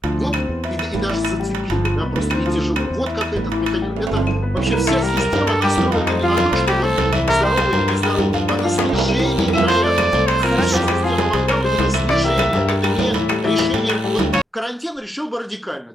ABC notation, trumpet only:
X:1
M:4/4
L:1/8
Q:1/4=200
K:Cmix
V:1 name="Trumpet"
z8 | z8 | z8 | z6 z =B |
A B3 A G2 _E- | _E F3 G A2 z | B c4 z3 | z6 z e |
c d3 c B2 G- | G _A3 B c2 z | d e4 z3 | z6 z _d |]